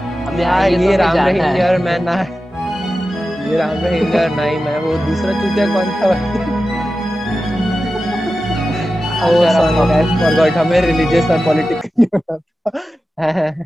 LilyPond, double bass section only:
\new Staff \with { instrumentName = "Double bass section" } { \clef bass \time 4/4 \key e \major \tempo 4 = 103 b,,2.~ b,,8 r8 | e,4 r4 dis,4 r4 | e,4 r4 b,,4 r4 | a,,4 r4 a,,4 r4 |
ais,,4 r4 ais,,4 r4 | }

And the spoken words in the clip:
हमें यार ये राम रहीम यार मैं ना ये राम रहीम यार ना मैं वो दूसरा चूतिया कौन था भाई? ओह सॉरी आई फॉरगॉट हमें रिलीजियस और political